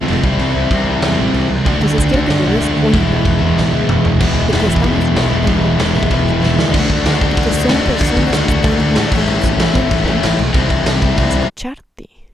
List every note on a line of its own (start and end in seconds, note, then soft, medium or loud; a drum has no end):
0.00 0.23 F3 medium
0.00 0.23 A3 medium
0.00 0.23 C4 medium
0.00 0.24 C4 medium
0.00 0.22 F4 medium
0.07 0.18 F1 medium
0.07 0.22 F2 medium
0.07 0.22 C3 medium
0.07 0.22 F3 loud
0.07 crash medium
0.23 0.34 C2 medium
0.23 0.69 C3 medium
0.23 0.39 C3 medium
0.23 0.70 E3 loud
0.23 0.38 G3 loud
0.23 0.71 G3 medium
0.23 0.38 C4 loud
0.23 0.71 C4 loud
0.23 0.71 E4 loud
0.23 kick loud
0.39 0.49 C2 loud
0.39 0.53 C3 medium
0.39 0.53 G3 loud
0.39 0.54 C4 medium
0.39 crash medium
0.54 0.65 C2 medium
0.54 0.69 C3 medium
0.54 0.68 G3 medium
0.54 0.68 C4 medium
0.70 0.81 C2 loud
0.70 1.49 C3 medium
0.70 0.85 C3 medium
0.70 1.49 E3 medium
0.70 0.85 G3 medium
0.70 1.50 G3 medium
0.70 0.86 C4 medium
0.70 1.50 C4 medium
0.70 1.50 E4 medium
0.70 kick medium
0.70 crash medium
0.86 0.97 C2 medium
0.86 1.01 C3 medium
0.86 1.01 G3 medium
0.86 1.01 C4 medium
1.02 1.13 E2 loud
1.02 1.16 C3 medium
1.02 1.16 G3 medium
1.02 1.17 C4 loud
1.02 snare loud
1.02 crash medium
1.17 1.28 A1 medium
1.17 1.34 C3 medium
1.17 1.33 G3 medium
1.17 1.33 C4 medium
1.34 1.44 C2 medium
1.34 1.49 C3 medium
1.34 1.49 G3 medium
1.34 1.50 C4 loud
1.34 crash medium
1.50 1.60 C2 medium
1.50 1.65 C3 medium
1.50 1.65 G3 loud
1.50 1.66 C4 loud
1.65 1.76 D2 medium
1.65 2.12 D3 medium
1.65 1.81 D3 medium
1.65 2.13 A3 medium
1.65 1.80 A3 loud
1.65 1.80 D4 loud
1.65 2.13 D4 loud
1.65 2.12 F#4 loud
1.65 kick loud
1.65 crash medium
1.81 1.92 D2 medium
1.81 1.96 D3 medium
1.81 1.97 A3 medium
1.81 1.97 D4 medium
1.98 2.08 D2 loud
1.98 2.12 D3 medium
1.98 2.12 A3 medium
1.98 2.11 D4 medium
1.98 kick medium
1.98 crash medium
2.12 2.24 D2 medium
2.12 2.27 D3 medium
2.12 2.27 A3 medium
2.12 2.93 A3 medium
2.12 2.27 D4 medium
2.12 2.93 D4 medium
2.12 2.92 F#4 medium
2.12 kick medium
2.17 2.92 D3 medium
2.28 2.40 G2 loud
2.28 2.43 D3 medium
2.28 2.43 A3 loud
2.28 2.43 D4 loud
2.28 snare loud
2.28 crash medium
2.44 2.55 B1 medium
2.44 2.58 D3 medium
2.44 2.59 A3 medium
2.44 2.60 D4 loud
2.60 2.71 D2 medium
2.60 2.76 D3 medium
2.60 2.76 A3 medium
2.60 2.75 D4 medium
2.60 crash medium
2.76 2.87 D2 medium
2.76 2.92 D3 medium
2.76 2.92 A3 medium
2.76 2.92 D4 loud
2.92 3.04 E1 loud
2.92 3.07 E2 medium
2.92 3.06 B2 medium
2.92 3.39 E3 medium
2.92 3.06 E3 medium
2.92 3.40 G#3 loud
2.92 3.41 B3 loud
2.92 3.39 E4 loud
2.92 kick loud
2.92 crash medium
3.07 3.19 E1 medium
3.07 3.23 E2 medium
3.07 3.24 B2 medium
3.07 3.23 E3 medium
3.24 3.35 E1 loud
3.24 3.40 E2 medium
3.24 3.39 B2 medium
3.24 3.39 E3 medium
3.24 kick medium
3.24 crash medium
3.40 3.51 E1 medium
3.40 3.54 E2 medium
3.40 3.55 B2 medium
3.40 3.55 E3 medium
3.40 4.19 E3 medium
3.40 4.19 G#3 medium
3.40 4.20 B3 medium
3.40 4.19 E4 medium
3.55 3.67 A1 loud
3.55 3.72 E2 medium
3.55 3.72 B2 loud
3.55 3.71 E3 loud
3.55 snare medium
3.72 3.82 D2 medium
3.72 3.86 E2 medium
3.72 3.86 B2 medium
3.72 3.87 E3 medium
3.87 3.99 E1 medium
3.87 4.03 E2 medium
3.87 4.03 B2 medium
3.87 4.03 E3 medium
3.87 mid tom medium
4.04 4.14 E1 medium
4.04 4.18 E2 medium
4.04 4.19 B2 medium
4.04 4.19 E3 medium
4.04 floor tom medium
4.19 4.35 E1 loud
4.19 5.46 E2 medium
4.19 5.46 B2 medium
4.19 4.52 E3 medium
4.19 5.47 E3 medium
4.19 4.52 G#3 loud
4.19 4.53 B3 loud
4.19 4.53 E4 loud
4.19 kick loud
4.19 crash loud
4.19 crash medium
4.35 4.50 E1 loud
4.52 4.66 E1 loud
4.52 4.68 E2 medium
4.52 4.67 B2 medium
4.52 4.70 E3 medium
4.52 4.68 E3 medium
4.52 4.69 G#3 loud
4.52 4.69 B3 loud
4.52 4.68 E4 loud
4.52 snare loud
4.52 crash medium
4.67 4.82 E2 medium
4.67 4.83 B2 medium
4.67 4.83 E3 medium
4.67 4.82 E3 medium
4.67 4.83 G#3 medium
4.67 4.84 B3 medium
4.67 4.84 E4 loud
4.76 kick medium
4.83 4.99 E1 loud
4.83 5.14 E2 loud
4.83 5.15 B2 loud
4.83 5.14 E3 loud
4.83 5.15 E3 loud
4.83 5.15 G#3 loud
4.83 5.15 B3 loud
4.83 5.16 E4 loud
4.83 kick loud
4.83 crash medium
5.00 5.14 E1 medium
5.15 5.30 B1 medium
5.15 5.31 E2 medium
5.15 5.30 B2 medium
5.15 5.32 E3 medium
5.15 5.30 E3 medium
5.15 5.31 G#3 medium
5.15 5.31 B3 medium
5.15 5.30 E4 loud
5.15 snare loud
5.15 crash medium
5.31 5.46 E1 medium
5.31 5.45 E2 medium
5.31 5.46 B2 medium
5.31 5.46 E3 medium
5.31 5.47 G#3 medium
5.31 5.47 B3 medium
5.31 5.48 E4 medium
5.47 5.76 E1 loud
5.47 6.73 E2 medium
5.47 6.73 B2 medium
5.47 5.77 E3 loud
5.47 6.74 E3 loud
5.47 5.78 G#3 loud
5.47 5.78 B3 loud
5.47 5.79 E4 loud
5.47 kick loud
5.47 crash medium
5.78 5.93 E1 medium
5.78 5.95 E2 medium
5.78 5.94 B2 loud
5.78 5.95 E3 medium
5.78 5.93 E3 medium
5.78 5.94 G#3 loud
5.78 5.94 B3 medium
5.78 5.93 E4 loud
5.78 snare loud
5.78 crash medium
5.94 6.09 A1 medium
5.94 6.10 E2 medium
5.94 6.10 B2 medium
5.94 6.11 E3 medium
5.94 6.09 E3 medium
5.94 6.10 G#3 medium
5.94 6.10 B3 loud
5.94 6.10 E4 loud
6.03 kick medium
6.10 6.40 E1 loud
6.10 6.41 E2 loud
6.10 6.41 B2 loud
6.10 6.40 E3 medium
6.10 6.42 E3 loud
6.10 6.41 G#3 loud
6.10 6.41 B3 loud
6.10 6.42 E4 loud
6.10 kick loud
6.10 crash medium
6.41 6.57 E1 medium
6.41 6.59 E2 medium
6.41 6.58 B2 medium
6.41 6.57 E3 medium
6.41 6.57 E3 loud
6.41 6.57 G#3 medium
6.41 6.56 B3 medium
6.41 6.56 E4 loud
6.41 snare medium
6.57 6.74 D2 medium
6.57 6.74 E2 medium
6.57 6.74 B2 medium
6.57 6.73 E3 medium
6.57 6.72 E3 medium
6.57 6.73 G#3 medium
6.57 6.73 B3 medium
6.57 6.72 E4 medium
6.57 snare loud
6.72 6.84 D2 loud
6.72 7.20 D3 loud
6.72 7.05 D3 medium
6.72 7.22 A3 loud
6.72 7.06 A3 loud
6.72 7.06 D4 loud
6.72 7.20 D4 loud
6.72 7.18 F#4 loud
6.72 kick loud
6.72 crash loud
6.72 crash medium
6.90 7.00 D2 loud
6.90 kick medium
6.90 crash medium
7.05 7.15 D2 medium
7.05 7.20 D3 medium
7.05 7.21 A3 medium
7.05 7.20 D4 loud
7.05 snare loud
7.05 crash medium
7.20 7.31 D2 medium
7.20 7.36 D3 medium
7.20 7.66 D3 medium
7.20 7.37 A3 medium
7.20 7.69 A3 medium
7.20 7.37 D4 medium
7.20 7.68 D4 medium
7.20 7.67 F#4 medium
7.20 kick medium
7.20 crash medium
7.37 7.47 D2 loud
7.37 7.68 D3 loud
7.37 7.70 A3 loud
7.37 7.69 D4 loud
7.37 kick loud
7.37 crash medium
7.53 7.63 D2 medium
7.53 crash medium
7.67 7.79 D2 medium
7.67 7.98 D3 medium
7.67 7.84 D3 medium
7.67 8.00 A3 medium
7.67 7.85 A3 loud
7.67 8.00 D4 medium
7.67 7.84 D4 medium
7.67 8.01 F#4 loud
7.67 snare loud
7.67 crash medium
7.85 7.95 D2 medium
7.85 7.99 D3 medium
7.85 8.01 A3 medium
7.85 8.00 D4 loud
7.85 crash medium
7.99 8.11 D2 loud
7.99 8.47 D3 medium
7.99 8.31 D3 loud
7.99 8.49 A3 loud
7.99 8.32 A3 loud
7.99 8.32 D4 loud
7.99 8.47 D4 loud
7.99 8.46 F#4 loud
7.99 kick loud
7.99 crash loud
8.17 8.26 D2 medium
8.17 kick medium
8.17 crash medium
8.32 8.42 D2 loud
8.32 8.48 D3 medium
8.32 8.49 A3 medium
8.32 8.47 D4 loud
8.32 snare loud
8.32 crash medium
8.47 8.58 D2 medium
8.47 8.63 D3 medium
8.47 8.94 D3 medium
8.47 8.63 A3 medium
8.47 8.95 A3 medium
8.47 8.64 D4 medium
8.47 8.95 D4 medium
8.47 8.94 F#4 medium
8.47 kick loud
8.47 crash medium
8.64 8.74 D2 loud
8.64 8.94 D3 loud
8.64 8.94 A3 loud
8.64 8.95 D4 loud
8.64 kick loud
8.64 crash medium
8.80 8.90 D2 medium
8.80 crash medium
8.95 9.06 A2 loud
8.95 9.10 D3 medium
8.95 9.10 A3 medium
8.95 9.11 A3 medium
8.95 9.11 D4 loud
8.95 9.12 D4 medium
8.95 9.12 F#4 medium
8.95 snare loud
8.95 crash medium
9.11 9.21 A1 medium
9.11 9.26 A2 loud
9.11 9.57 A2 loud
9.11 9.27 E3 loud
9.11 9.59 E3 loud
9.11 9.26 A3 loud
9.11 9.59 A3 loud
9.11 9.59 C#4 loud
9.11 9.61 E4 medium
9.11 kick loud
9.11 crash loud
9.27 9.37 A1 loud
9.27 9.59 A2 medium
9.27 9.59 E3 loud
9.27 9.58 A3 loud
9.27 crash medium
9.43 9.53 A1 loud
9.43 kick medium
9.43 crash medium
9.58 9.69 A1 medium
9.58 10.05 A2 medium
9.58 9.73 A2 medium
9.58 10.06 E3 medium
9.58 9.75 E3 medium
9.58 9.74 A3 medium
9.58 10.06 A3 loud
9.58 10.06 C#4 loud
9.58 10.04 E4 medium
9.58 snare loud
9.58 crash medium
9.75 9.85 A1 medium
9.75 9.90 A2 medium
9.75 9.90 E3 medium
9.75 9.89 A3 loud
9.75 kick medium
9.75 crash medium
9.91 10.01 A1 loud
9.91 10.23 A2 medium
9.91 10.22 E3 loud
9.91 10.22 A3 loud
9.91 kick loud
9.91 crash medium
10.05 10.17 A1 medium
10.05 10.38 E3 medium
10.05 10.38 A3 medium
10.05 10.38 C#4 medium
10.05 10.37 E4 medium
10.05 crash medium
10.09 10.39 A2 medium
10.23 10.33 A1 medium
10.23 10.37 A2 medium
10.23 10.38 E3 medium
10.23 10.38 A3 medium
10.23 snare loud
10.23 crash medium
10.38 10.49 B1 medium
10.38 10.53 A2 medium
10.38 10.54 E3 medium
10.38 10.54 A3 loud
10.38 crash medium
10.53 10.64 C2 loud
10.53 11.01 C3 loud
10.53 10.85 C3 loud
10.53 11.01 E3 loud
10.53 10.86 G3 loud
10.53 11.02 G3 loud
10.53 10.86 C4 loud
10.53 11.02 C4 loud
10.53 11.01 E4 loud
10.53 kick loud
10.53 crash medium
10.70 10.80 C2 medium
10.70 kick medium
10.70 crash medium
10.86 10.97 C2 loud
10.86 11.02 C3 medium
10.86 11.01 G3 medium
10.86 11.00 C4 medium
10.86 snare loud
10.86 crash medium
11.02 11.12 C2 medium
11.02 11.17 C3 medium
11.02 11.47 C3 medium
11.02 11.48 E3 medium
11.02 11.17 G3 medium
11.02 11.50 G3 medium
11.02 11.17 C4 loud
11.02 11.49 C4 medium
11.02 11.49 E4 medium
11.02 kick medium
11.02 crash medium
11.18 11.28 C2 loud
11.18 11.49 C3 loud
11.18 11.49 G3 loud
11.18 11.49 C4 loud
11.18 kick loud
11.18 crash medium
11.34 11.44 C2 medium
11.34 crash medium